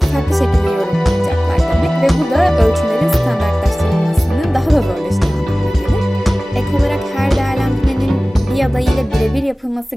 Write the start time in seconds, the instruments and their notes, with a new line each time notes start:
Already playing: tine electric piano D3 D4 F#4 C#5 E5, string section D3 A3 D4 E4 F#5, violin section A4 A5
0.02 picked electric bass D2, muted clean electric guitar stroke, kick, snare, clap, tambourine
0.15 tine electric piano D3 D4 F#4 C#5, clean electric guitar F#4 A4 C#5, closed hi-hat
0.27 picked electric bass E2, tine electric piano E3 E4 G4 D5, string section E3 B3 D4 G4, violin section B4 B5, muted clean electric guitar stroke, open hi-hat
0.32 flugelhorn G4
0.41 muted clean electric guitar stroke, closed hi-hat
0.53 muted clean electric guitar stroke, kick, closed hi-hat
0.67 clean electric guitar G4 B4 E5, closed hi-hat
0.78 clean electric guitar G4 B4 D5, closed hi-hat
0.84 flugelhorn B4
0.93 picked electric bass E3, tine electric piano E3 E4 G4 D5, muted clean electric guitar stroke, closed hi-hat
1.05 picked electric bass G2, muted clean electric guitar stroke, kick, snare, clap, tambourine
1.19 muted clean electric guitar stroke, closed hi-hat
1.31 picked electric bass E2, tine electric piano E3 E4 G4 D5, clean electric guitar G4 B4 D5, open hi-hat
1.45 muted clean electric guitar stroke, closed hi-hat
1.57 flugelhorn E5, muted clean electric guitar stroke, kick, closed hi-hat
1.70 picked electric bass E2, tine electric piano E3 E4 G4 C#5, clean electric guitar G4 B4 D5, kick, closed hi-hat
1.82 picked electric bass E3, clean electric guitar G4 B4 D5, closed hi-hat
1.96 muted clean electric guitar stroke, closed hi-hat
2.08 picked electric bass E3, muted clean electric guitar stroke, kick, snare, clap, tambourine
2.22 tine electric piano E3 E4 G4 D5, clean electric guitar G4 B4 D5, closed hi-hat
2.34 picked electric bass E2, flugelhorn D5, muted clean electric guitar stroke, open hi-hat
2.47 picked electric bass D#2, muted clean electric guitar stroke, closed hi-hat
2.60 picked electric bass E2, tine electric piano E3 E4 G4 D5, muted clean electric guitar stroke, kick, closed hi-hat
2.74 clean electric guitar G4 B4 E5, closed hi-hat
2.87 clean electric guitar G4 B4 D5, closed hi-hat
3.01 tine electric piano E3 E4 G4 E5, picked electric bass E3, muted clean electric guitar stroke, closed hi-hat
3.13 picked electric bass B2, muted clean electric guitar stroke, kick, snare, clap, tambourine
3.27 muted clean electric guitar stroke, closed hi-hat
3.39 picked electric bass E2, tine electric piano E3 E4 G4 D5, clean electric guitar G4 B4 D5, open hi-hat
3.53 muted clean electric guitar stroke, closed hi-hat
3.65 violin section A4 A5, muted clean electric guitar stroke, kick, closed hi-hat
3.79 picked electric bass E2, tine electric piano E3 E4 G4 D5, clean electric guitar G4 B4 D5, closed hi-hat
3.92 picked electric bass E3, clean electric guitar G4 B4 D5, closed hi-hat
4.05 muted clean electric guitar stroke, closed hi-hat
4.17 picked electric bass E2, muted clean electric guitar stroke, kick, high tom, tambourine
4.30 tine electric piano E3 E4 G4 D5, clean electric guitar G4 B4 D5
4.43 picked electric bass F#1, muted clean electric guitar stroke, mid tom
4.57 muted clean electric guitar stroke, floor tom
4.69 picked electric bass G1, tine electric piano G3 D4 F#4 B4, string section G3 D4 F#4 A4 B4, violin section B4 B5, muted clean electric guitar stroke, kick, closed hi-hat
4.82 tine electric piano G3 D4 F#4 B4, clean electric guitar F#4 B4 E5, closed hi-hat
4.95 clean electric guitar F#4 B4 D5, closed hi-hat
5.09 picked electric bass G2, muted clean electric guitar stroke, closed hi-hat
5.21 picked electric bass D2, muted clean electric guitar stroke, kick, snare, clap, tambourine
5.35 muted clean electric guitar stroke, closed hi-hat
5.47 picked electric bass G1, tine electric piano G3 D4 F#4 B4, clean electric guitar F#4 B4 D5, open hi-hat
5.60 muted clean electric guitar stroke, closed hi-hat
5.73 muted clean electric guitar stroke, kick, closed hi-hat
5.85 picked electric bass G1, clean electric guitar F#4 B4 D5, kick, closed hi-hat
5.98 picked electric bass G2, clean electric guitar F#4 B4 D5, closed hi-hat
6.13 muted clean electric guitar stroke, closed hi-hat
6.25 picked electric bass G2, muted clean electric guitar stroke, kick, snare, clap, tambourine
6.39 clean electric guitar F#4 B4 D5, closed hi-hat
6.52 picked electric bass G1, open hi-hat
6.66 picked electric bass F#1, muted clean electric guitar stroke, closed hi-hat
6.77 picked electric bass G1, tine electric piano G3 D4 F#4 D5, muted clean electric guitar stroke, kick, closed hi-hat
6.92 tine electric piano G3 D4 F#4 B4, clean electric guitar F#4 B4 E5, closed hi-hat
7.03 clean electric guitar F#4 B4 D5, closed hi-hat
7.17 picked electric bass G2, muted clean electric guitar stroke, closed hi-hat
7.31 picked electric bass G1, muted clean electric guitar stroke, kick, snare, clap, tambourine
7.45 muted clean electric guitar stroke, closed hi-hat
7.57 picked electric bass A1, tine electric piano G3 D4 F#4 A#4, clean electric guitar F#4 B4 D5, open hi-hat
7.65 tine electric piano B4
7.70 muted clean electric guitar stroke, closed hi-hat
7.83 muted clean electric guitar stroke, kick, snare
7.96 picked electric bass G1, muted clean electric guitar stroke, snare
8.08 picked electric bass G2, clean electric guitar F#4 B4 D5, high tom
8.23 muted clean electric guitar stroke, high tom
8.35 picked electric bass G1, muted clean electric guitar stroke, kick, mid tom, tambourine
8.47 clean electric guitar F#4 B4 D5, mid tom
8.60 picked electric bass C#2, muted clean electric guitar stroke, floor tom
8.75 muted clean electric guitar stroke, floor tom
8.87 picked electric bass D2, string section D3 D4 E4 F#4 C#5, tine electric piano D3 D4 F#4 C#5, clean electric guitar D4 F#4 C#5, violin section F#4 D5 A5, kick, snare, tambourine
9.12 picked electric bass D2, tine electric piano D3 D4 F#4 C#5, clean electric guitar D4 F#4 C#5, violin section F#4 D5 A5, kick, crash, tambourine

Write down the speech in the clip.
farklı şekilde yorumlayacaklar demek ve bu da ölçümlerin standartlaştırılmasının daha da zorlaşacağı anlamına gelir. Ek olarak her değerlendirmenin bir adayıyla birebir yapılması